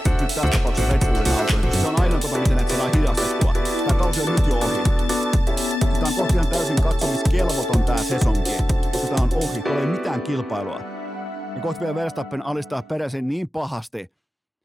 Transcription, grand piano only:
X:1
M:4/4
L:1/16
Q:"Swing 16ths" 1/4=125
K:Em
V:1 name="Grand piano"
[DFAcf] z2 [DFAcf]3 [DFAcf]2 [DFAcf] z [DFAcf] [DFAce]2 [DFAcf]2 z | [B,EFGd] z2 [B,EFGd]3 [B,EFGd]2 [B,EFGd] z [B,EFGd]2 z [B,EFGd]2 z | [B,DFAd] z2 [B,DFAd]3 [B,DFAd]2 [B,DFAd] z [B,DFAd]2 z [^CEGAe]2 z | [^CEGAe] z2 [CEGAe]3 [CEGAe]2 [CEGAe] z [CEGAe]2 z [CEGAe]2 z |
[DFAcf] z2 [DFAcf]3 [DFAcf]2 [DFAcf] z [DFAcf]2 z [DFAcf]2 z | [B,EFGd]16- | [B,EFGd]16 |]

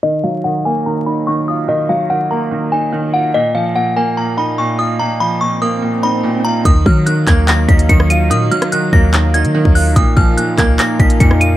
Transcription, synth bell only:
X:1
M:4/4
L:1/8
Q:1/4=145
K:Ebm
V:1 name="Synth bell"
e f g a b c' d' e' | e f g b2 a2 g | e f g a b c' d' e' | b c' d' e'2 c'2 b |
e' f' g' a' b' c'' d'' e'' | e' f' g' b'2 a'2 g' | e' f' g' a' b' c'' d'' e'' |]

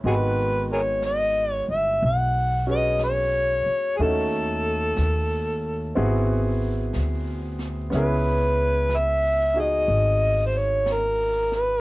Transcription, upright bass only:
X:1
M:4/4
L:1/8
Q:"Swing" 1/4=61
K:G#m
V:1 name="Upright bass" clef=bass
G,,,3 =G,,, B,,,3 z | D,,2 D,,2 G,,,2 =D,,2 | C,,4 G,,,4 |]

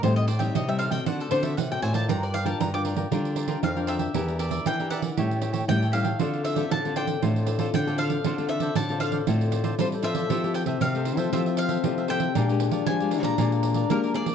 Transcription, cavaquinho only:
X:1
M:4/4
L:1/16
Q:1/4=117
K:Dm
V:1 name="Cavaquinho"
[Ac_eg]2 [Aceg] [ceg]2 [ceg] [Aceg] [ceg] [^FAcd]2 [FAcd] [FAcd] z [Acd] [FAcd] [Acd] | [FBdg]2 [FBdg] [Bdg]2 [Bdg] [FBdg] [Bdg] [FBdg]2 [FBdg] [FBdg] z [Bdg] [FBdg] [Bdg] | [GBde]2 [GBde] [Bde]2 [Bde] [GBde] [Bd] [GA^cg]2 [GAcg] [GAcg] z [Acg] [GAcg] [Acg] | [FAcd]2 [FAcd] [Acd]2 [Acd] [FAcd] A [FAcd]2 [FAcd] [FAcd] z [Acd] [FAcd] [Acd] |
[FAcd]2 [FAcd] [Acd]2 [Acd] [FAcd] [Acd] [FAcd]2 [FAcd] [FAcd] z [Acd] [FAcd] [Acd] | [K:F] [FAce] [Ace] z [Ace] z [Ace] [FAce] [Ace] [FAce] [Ace]2 [Ace]2 [Ace] [FAce] [Ace] | [_ABdf] [Bdf] z [Bdf] z [Bdf] [ABdf] [Bdf] [ABdf] [Bdf]2 [Bdf]2 [Bdf] [ABdf] [Bdf] |]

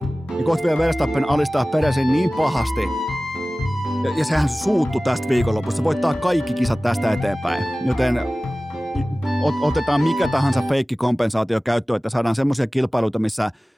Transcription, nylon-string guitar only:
X:1
M:7/8
L:1/8
Q:1/4=118
K:Gmix
V:1 name="Nylon-string guitar"
z [A,CFA] [CFA] z [A,CFA] z [A,CFA] | z [A,CFA] [A,CFA] z [A,CFA] z [A,CFA] | z [B,DGB] [B,DGB] z [B,DGB] z [B,DGB] | z [B,DGB] [B,DGB] z [B,DGB] z [B,DGB] |
z [CFAc] [CFAc] z [CFAc] z [CFAc] | z [B,DGB] [B,DGB] z [B,DGB] z [B,DGB] |]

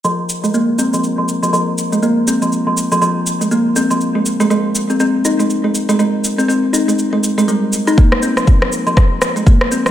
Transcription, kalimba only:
X:1
M:4/4
L:1/16
Q:"Swing 16ths" 1/4=121
K:Ab
V:1 name="Kalimba" clef=bass
F, z2 A, B, z C F, z F, z F, F, z2 A, | B, z C F, z F, z F, F, z2 A, B, z C F, | z A, z A, A, z2 C C z E A, z A, z A, | A, z2 C C z E A, z A, z A, G, z2 E |
B, z C F, z F, z F, F, z2 A, B, z C F, |]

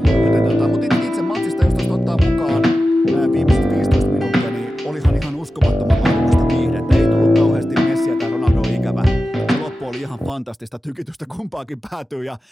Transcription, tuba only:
X:1
M:4/4
L:1/16
Q:"Swing 16ths" 1/4=70
K:Am
V:1 name="Tuba" clef=bass
A,,,4 z3 B,,,4 A,,, z3 F,,, | G,,,4 z3 A,,, z2 G,,,2 E,,,4 | A,,,4 z3 B,,,4 A,,, z3 F,,, |]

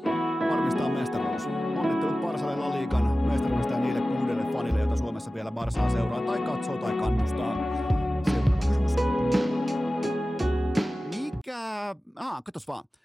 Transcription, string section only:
X:1
M:4/4
L:1/8
Q:"Swing 16ths" 1/4=84
K:C#phr
V:1 name="String section"
[E,F,A,B,F] [E,F,A,B,F]2 [E,F,A,B,F] [D,F,A,CF]3 [D,F,A,CF] | [E,G,B,CG]6- [E,G,B,CG] z | [E,F,A,B,F] [E,F,A,B,F]2 [E,F,A,B,F] [F,A,CDF]3 [D,F,A,CF] | [E,G,B,CG]6- [E,G,B,CG] z |]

